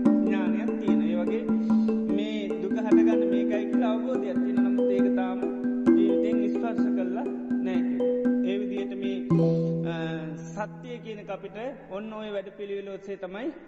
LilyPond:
\new Staff \with { instrumentName = "Kalimba" } { \time 7/8 \key e \minor \tempo 4 = 67 << { d'4 a4 a4. | e'4 r4 b4. | e'4 r4 b4. | <e e' g' b' e''>2.~ <e e' g' b' e''>8 | } \\ { a16 a'16 a16 a'16 d'8 a'16 a8 a'16 d'8 a'16 b16 | b16 b'16 b16 g'16 b8 g'16 b8 b'16 b8 g'16 b16 | b16 b'16 b16 g'16 b8 g'16 b8 b'16 b8 g'16 b16 | r2. r8 | } >> }